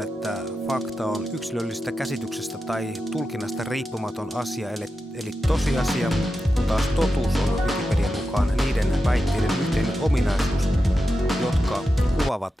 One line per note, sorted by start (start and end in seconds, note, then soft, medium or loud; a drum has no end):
0.00 5.40 A#3 medium
0.00 5.40 E4 medium
0.00 5.39 F#4 medium
0.00 1.81 C#5 medium
0.00 closed hi-hat soft
0.25 closed hi-hat medium
0.36 closed hi-hat soft
0.47 closed hi-hat soft
0.70 closed hi-hat medium
0.81 closed hi-hat soft
0.92 closed hi-hat soft
1.15 closed hi-hat medium
1.26 closed hi-hat soft
1.37 closed hi-hat soft
1.60 closed hi-hat medium
1.71 closed hi-hat soft
1.82 5.42 F#5 medium
1.82 closed hi-hat soft
2.05 closed hi-hat medium
2.16 closed hi-hat soft
2.28 closed hi-hat soft
2.50 closed hi-hat medium
2.62 closed hi-hat soft
2.73 closed hi-hat soft
2.95 closed hi-hat medium
3.07 closed hi-hat soft
3.18 closed hi-hat soft
3.40 closed hi-hat medium
3.52 closed hi-hat soft
3.63 closed hi-hat soft
3.85 closed hi-hat medium
3.97 closed hi-hat soft
4.08 closed hi-hat soft
4.31 closed hi-hat medium
4.42 closed hi-hat soft
4.53 closed hi-hat soft
4.76 closed hi-hat medium
4.87 closed hi-hat soft
4.98 closed hi-hat soft
5.21 closed hi-hat medium
5.32 closed hi-hat soft
5.43 5.71 F#1 loud
5.43 5.54 F#3 medium
5.43 12.29 A#3 medium
5.43 12.29 E4 medium
5.43 12.29 F#4 medium
5.43 9.03 C#5 medium
5.43 kick loud
5.43 closed hi-hat soft
5.43 ride medium
5.55 snare medium
5.55 closed hi-hat soft
5.66 5.75 A#3 medium
5.66 snare soft
5.66 closed hi-hat medium
5.66 open hi-hat medium
5.77 5.85 F#1 loud
5.77 5.86 F#4 medium
5.77 snare soft
5.77 closed hi-hat soft
5.89 5.97 F#3 loud
5.89 snare loud
5.89 clap loud
5.89 closed hi-hat soft
5.89 ride medium
6.00 6.22 E3 medium
6.00 snare soft
6.00 closed hi-hat soft
6.11 6.19 F#1 medium
6.11 snare loud
6.11 closed hi-hat medium
6.11 ride medium
6.23 6.28 F#3 medium
6.23 snare soft
6.23 closed hi-hat soft
6.34 closed hi-hat soft
6.34 ride medium
6.45 kick loud
6.45 closed hi-hat soft
6.56 6.84 F#1 loud
6.56 6.61 B3 loud
6.56 closed hi-hat medium
6.56 ride medium
6.68 snare soft
6.68 closed hi-hat soft
6.79 snare loud
6.79 clap loud
6.79 closed hi-hat soft
6.79 ride medium
6.90 7.18 F#1 medium
6.90 closed hi-hat soft
7.01 7.07 F#3 medium
7.01 snare loud
7.01 closed hi-hat medium
7.01 ride medium
7.13 7.18 F#3 medium
7.13 closed hi-hat soft
7.24 7.52 F#1 loud
7.24 7.35 F#3 medium
7.24 closed hi-hat soft
7.24 ride medium
7.35 snare loud
7.35 closed hi-hat soft
7.35 ride medium
7.47 7.55 A#3 medium
7.47 closed hi-hat medium
7.58 7.65 F#1 loud
7.58 7.67 F#4 medium
7.58 closed hi-hat soft
7.58 ride medium
7.69 7.78 F#3 loud
7.69 snare loud
7.69 clap loud
7.69 closed hi-hat soft
7.69 ride medium
7.80 8.02 E3 medium
7.80 snare medium
7.80 closed hi-hat soft
7.91 7.99 F#1 medium
7.91 kick medium
7.91 closed hi-hat medium
7.91 ride medium
8.03 8.08 F#3 medium
8.03 snare soft
8.03 closed hi-hat soft
8.14 snare soft
8.14 closed hi-hat soft
8.14 open hi-hat medium
8.26 closed hi-hat soft
8.36 8.65 F#1 medium
8.36 8.42 B3 loud
8.36 kick loud
8.36 closed hi-hat medium
8.36 ride medium
8.48 closed hi-hat soft
8.59 snare loud
8.59 clap loud
8.59 closed hi-hat soft
8.59 ride medium
8.71 8.99 F#1 medium
8.71 closed hi-hat soft
8.82 8.87 F#3 medium
8.82 closed hi-hat medium
8.82 ride medium
8.93 8.98 F#3 medium
8.93 snare soft
8.93 closed hi-hat soft
9.04 9.32 F#1 loud
9.04 9.15 F#3 medium
9.04 12.29 E5 medium
9.04 kick loud
9.04 closed hi-hat soft
9.04 ride medium
9.16 snare medium
9.16 closed hi-hat soft
9.27 9.36 A#3 medium
9.27 snare soft
9.27 closed hi-hat medium
9.27 open hi-hat medium
9.38 9.46 F#1 loud
9.38 9.47 F#4 medium
9.38 snare soft
9.38 closed hi-hat soft
9.49 9.58 F#3 loud
9.49 snare loud
9.49 clap loud
9.49 closed hi-hat soft
9.49 ride medium
9.61 9.82 E3 medium
9.61 snare soft
9.61 closed hi-hat soft
9.72 9.80 F#1 medium
9.72 snare medium
9.72 closed hi-hat medium
9.72 ride medium
9.83 9.88 F#3 medium
9.83 snare soft
9.83 closed hi-hat soft
9.94 closed hi-hat soft
9.94 ride medium
10.06 kick loud
10.06 closed hi-hat soft
10.17 10.45 F#1 medium
10.17 10.22 B3 loud
10.17 closed hi-hat medium
10.17 ride medium
10.29 snare soft
10.29 closed hi-hat soft
10.40 snare loud
10.40 clap loud
10.40 closed hi-hat soft
10.40 ride medium
10.51 10.79 F#1 medium
10.51 closed hi-hat soft
10.62 10.67 F#3 medium
10.62 closed hi-hat medium
10.62 ride medium
10.73 10.79 F#3 medium
10.73 kick medium
10.73 closed hi-hat soft
10.85 11.13 F#1 loud
10.85 10.96 F#3 medium
10.85 kick loud
10.85 closed hi-hat soft
10.85 ride medium
10.97 snare soft
10.97 closed hi-hat soft
11.07 11.16 A#3 medium
11.07 closed hi-hat medium
11.07 ride medium
11.19 11.26 F#1 loud
11.19 11.27 F#4 medium
11.19 closed hi-hat soft
11.30 11.39 F#3 loud
11.30 snare loud
11.30 clap loud
11.30 closed hi-hat soft
11.30 ride medium
11.41 11.63 E3 medium
11.41 snare medium
11.41 closed hi-hat soft
11.52 11.60 F#1 medium
11.52 kick loud
11.52 closed hi-hat medium
11.52 ride medium
11.64 11.69 F#3 medium
11.64 snare soft
11.64 closed hi-hat soft
11.75 closed hi-hat soft
11.75 ride medium
11.86 kick medium
11.86 closed hi-hat soft
11.97 12.26 E1 loud
11.97 12.03 B3 loud
11.97 kick loud
11.97 closed hi-hat medium
11.97 ride medium
12.09 closed hi-hat soft
12.20 snare loud
12.20 clap loud
12.20 closed hi-hat soft
12.20 ride medium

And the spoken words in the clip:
että fakta on yksilöllisestä käsityksestä tai tulkinnasta riippumaton asia, eli, eli tosiasia, kun taas totuus on Wikipedian mukaan niiden väitteiden yhteinen ominaisuus, jotka kuvavat